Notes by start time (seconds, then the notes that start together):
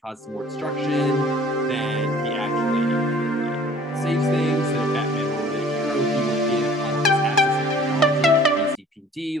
0.15 D3 C4 G4 C5
1.87 D3 A#3 F4
3.60 B3 G4 D5
5.33 A3 F4
7.05 C4 G4 G5
7.37 G5
8.02 D5
8.24 E5
8.45 D5